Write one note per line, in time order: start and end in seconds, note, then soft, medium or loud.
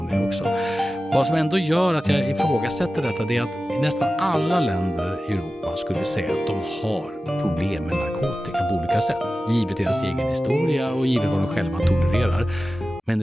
0.10 2.03 G2 medium
0.10 0.42 D5 medium
0.43 2.38 A#3 soft
0.43 1.41 D4 soft
0.43 2.39 A#4 medium
0.43 0.78 F5 medium
0.79 1.08 G5 medium
1.12 1.76 F5 medium
1.76 2.05 D#5 medium
2.05 4.00 G2 medium
2.09 2.41 D5 medium
2.38 4.33 A#3 soft
2.38 3.35 D4 soft
2.38 4.34 A#4 soft
2.38 2.99 G5 medium
2.96 3.03 G#4 medium
3.05 3.65 A#4 medium
3.36 4.01 D4 medium
3.70 4.02 C5 medium
4.00 5.92 D#3 medium
4.00 4.34 F5 medium
4.33 6.26 A#3 soft
4.33 5.30 F4 soft
4.33 6.28 G4 medium
4.33 4.50 D#5 medium
4.50 4.98 F5 medium
4.99 5.63 D#5 medium
5.31 5.97 F4 soft
5.63 5.97 D5 medium
5.94 7.25 D#3 medium
5.94 6.29 C5 medium
6.27 9.88 A#3 soft
6.27 7.88 F4 soft
6.27 7.93 G4 soft
6.27 6.90 A#4 medium
7.26 7.56 D3 soft
7.26 7.95 D5 medium
7.56 7.91 D#3 soft
7.91 9.88 F3 medium
7.91 8.26 C5 medium
8.23 8.54 D#5 medium
8.54 8.86 F5 medium
8.89 9.84 A#4 medium
8.89 9.21 F5 medium
9.21 9.85 D#4 soft
9.21 9.86 D#5 medium
9.86 11.18 C3 medium
9.86 10.18 E5 medium
10.18 10.50 C5 medium
10.50 11.19 A#4 medium
10.87 11.80 E4 soft
11.16 11.50 D3 medium
11.16 11.84 D5 medium
11.51 11.83 E3 medium
11.80 12.93 F1 medium
11.80 13.00 F3 medium
11.80 12.15 C5 medium
12.14 13.00 D#5 medium
12.81 13.00 G#4 medium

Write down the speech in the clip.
om det också. Vad som ändå gör att jag ifrågasätter detta det är att nästan alla länder i Europa skulle säga att de har problem med narkotika på olika sätt. Givet deras egen historia och givet vad de själva tolererar. Men